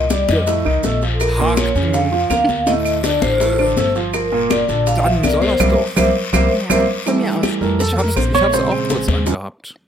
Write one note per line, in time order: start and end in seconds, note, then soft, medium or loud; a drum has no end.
0.00 0.23 C2 medium
0.00 0.11 D#5 loud
0.10 0.40 G3 medium
0.10 0.41 G4 medium
0.10 0.27 D5 medium
0.10 high bongo medium
0.10 high conga medium
0.10 short guiro medium
0.10 maracas medium
0.28 0.63 F2 medium
0.28 0.98 D#5 medium
0.28 high bongo soft
0.28 high conga medium
0.28 short guiro medium
0.28 maracas soft
0.47 0.62 A2 medium
0.47 0.62 A3 medium
0.47 high bongo medium
0.47 high conga soft
0.47 long guiro medium
0.47 maracas medium
0.65 0.82 C2 medium
0.65 0.80 D#3 medium
0.65 0.80 D#4 medium
0.65 high bongo soft
0.65 high conga soft
0.65 claves medium
0.83 1.69 A#1 medium
0.83 0.99 A3 medium
0.83 0.99 A4 medium
0.83 high bongo soft
0.83 low bongo medium
0.83 high conga medium
0.83 short guiro medium
0.83 maracas medium
1.02 1.32 F3 medium
1.02 1.32 F4 medium
1.02 high bongo soft
1.02 high conga soft
1.02 short guiro medium
1.02 maracas soft
1.14 1.21 A4 medium
1.20 1.54 A#4 medium
1.20 high bongo medium
1.20 high conga soft
1.20 long guiro medium
1.20 claves medium
1.20 maracas medium
1.39 1.69 A#2 medium
1.39 1.69 A#3 medium
1.39 high conga soft
1.57 1.91 C#5 medium
1.57 high bongo medium
1.57 high conga loud
1.57 short guiro medium
1.57 claves medium
1.57 maracas medium
1.75 2.26 F2 medium
1.75 2.06 C#3 medium
1.75 2.06 C#4 medium
1.75 high bongo soft
1.75 high conga soft
1.75 short guiro medium
1.75 maracas soft
1.94 2.29 F5 medium
1.94 high bongo medium
1.94 high conga soft
1.94 long guiro medium
1.94 maracas medium
2.12 2.27 F3 medium
2.12 2.27 F4 medium
2.12 high bongo soft
2.12 high conga soft
2.30 3.16 D2 medium
2.30 2.60 A#3 medium
2.30 2.61 A#4 medium
2.30 2.68 F5 medium
2.30 high bongo soft
2.30 low bongo medium
2.30 high conga medium
2.30 short guiro medium
2.30 claves medium
2.30 maracas medium
2.49 high bongo soft
2.49 high conga medium
2.49 short guiro medium
2.49 maracas soft
2.67 2.97 A2 medium
2.67 2.97 A3 medium
2.67 3.01 D#5 medium
2.67 high bongo medium
2.67 high conga soft
2.67 long guiro medium
2.67 maracas medium
2.85 high conga soft
2.85 claves medium
2.85 maracas medium
3.03 3.34 D3 medium
3.03 3.34 D4 medium
3.03 3.12 D5 medium
3.03 high bongo medium
3.03 high conga medium
3.03 short guiro medium
3.03 maracas medium
3.22 3.73 A1 medium
3.22 3.91 C5 medium
3.22 high bongo soft
3.22 high conga loud
3.22 short guiro medium
3.22 maracas soft
3.40 3.56 A2 medium
3.40 3.56 A3 medium
3.40 high bongo medium
3.40 high conga soft
3.40 long guiro medium
3.40 maracas medium
3.58 3.74 D3 medium
3.58 3.74 D4 medium
3.58 high bongo soft
3.58 high conga soft
3.58 claves medium
3.76 4.63 G1 medium
3.76 3.92 A3 medium
3.76 3.92 A4 medium
3.76 high bongo soft
3.76 low bongo medium
3.76 high conga medium
3.76 short guiro medium
3.76 maracas medium
3.95 4.26 F3 medium
3.95 4.26 F4 medium
3.95 high bongo soft
3.95 high conga soft
3.95 short guiro medium
3.95 maracas soft
4.14 4.51 A#4 medium
4.14 high bongo medium
4.14 high conga soft
4.14 long guiro medium
4.14 claves medium
4.14 maracas medium
4.32 4.62 A#2 medium
4.32 4.62 A#3 medium
4.32 high conga soft
4.50 4.85 D5 medium
4.50 high bongo medium
4.50 high conga loud
4.50 short guiro medium
4.50 claves medium
4.50 maracas medium
4.68 5.20 A#1 medium
4.68 4.99 D3 medium
4.68 4.99 D4 medium
4.68 high bongo soft
4.68 high conga soft
4.68 short guiro medium
4.68 maracas soft
4.87 5.06 F5 medium
4.87 high bongo medium
4.87 high conga soft
4.87 long guiro medium
4.87 maracas medium
5.05 5.21 F3 medium
5.05 5.21 F4 medium
5.05 5.24 E5 medium
5.05 high bongo soft
5.05 high conga soft
5.23 5.57 C2 medium
5.23 5.54 A#3 medium
5.23 5.54 A#4 medium
5.23 5.41 D5 medium
5.23 high bongo soft
5.23 low bongo medium
5.23 high conga medium
5.23 short guiro medium
5.23 claves medium
5.23 maracas medium
5.41 5.59 C5 medium
5.41 high bongo soft
5.41 high conga medium
5.41 short guiro medium
5.41 maracas soft
5.60 5.74 C2 medium
5.60 5.72 G3 medium
5.60 5.72 A#3 medium
5.60 5.72 C4 medium
5.60 5.72 A#4 medium
5.60 5.72 C5 medium
5.60 5.72 E5 medium
5.60 high bongo loud
5.60 low conga loud
5.60 long guiro medium
5.60 claves loud
5.60 maracas medium
5.96 6.10 C2 medium
5.96 6.08 G3 medium
5.96 6.08 A#3 medium
5.96 6.08 C4 medium
5.96 6.09 A#4 medium
5.96 6.09 C5 medium
5.96 6.09 E5 loud
5.96 high bongo loud
5.96 low conga loud
5.96 long guiro loud
5.96 claves medium
5.96 maracas loud
6.33 6.47 C2 medium
6.33 6.45 G3 medium
6.33 6.45 A#3 medium
6.33 6.45 C4 medium
6.33 6.46 A#4 medium
6.33 6.45 C5 loud
6.33 6.45 E5 medium
6.33 high bongo medium
6.33 low conga loud
6.33 long guiro medium
6.33 claves medium
6.33 maracas medium
6.70 6.84 C2 medium
6.70 6.81 G3 medium
6.70 6.82 A#3 medium
6.70 6.82 C4 medium
6.70 6.82 A#4 medium
6.70 6.82 C5 medium
6.70 6.82 E5 medium
6.70 high bongo medium
6.70 low conga medium
6.70 long guiro medium
6.70 claves loud
6.70 maracas loud
7.06 7.59 E3 soft
7.06 7.60 G3 soft
7.06 7.60 A3 medium
7.06 high bongo medium
7.06 high conga soft
7.06 long guiro medium
7.06 claves medium
7.06 maracas medium
7.25 high conga soft
7.43 high bongo medium
7.43 high conga medium
7.43 short guiro medium
7.43 claves medium
7.43 maracas medium
7.61 8.12 F2 medium
7.61 7.78 E3 soft
7.61 7.78 G3 soft
7.61 7.78 A3 soft
7.61 7.79 A#4 medium
7.61 high bongo soft
7.61 high conga soft
7.61 short guiro medium
7.61 maracas soft
7.80 7.98 A4 medium
7.80 high bongo medium
7.80 high conga soft
7.80 long guiro medium
7.80 maracas medium
7.98 8.16 A#4 medium
7.98 high bongo soft
7.98 high conga soft
7.98 maracas medium
8.16 9.02 A#1 medium
8.16 8.34 C5 medium
8.16 high bongo soft
8.16 low bongo medium
8.16 high conga medium
8.16 short guiro medium
8.16 claves medium
8.16 maracas medium
8.35 8.52 C#5 loud
8.35 high bongo soft
8.35 high conga medium
8.35 short guiro medium
8.35 maracas soft
8.53 9.22 C#3 soft
8.53 9.23 G#3 soft
8.53 9.23 C4 medium
8.53 9.22 C5 medium
8.53 high bongo medium
8.53 long guiro medium
8.53 maracas medium
8.72 high conga soft
8.72 claves medium
8.90 high bongo medium
8.90 high conga medium
8.90 short guiro medium
8.90 maracas medium
9.08 9.35 D#2 medium
9.08 high bongo soft
9.08 high conga loud
9.08 short guiro medium
9.08 maracas soft
9.26 9.35 F3 soft
9.26 9.35 G3 soft
9.26 9.35 C#4 medium
9.26 high bongo medium
9.26 high conga soft
9.26 long guiro medium
9.26 maracas medium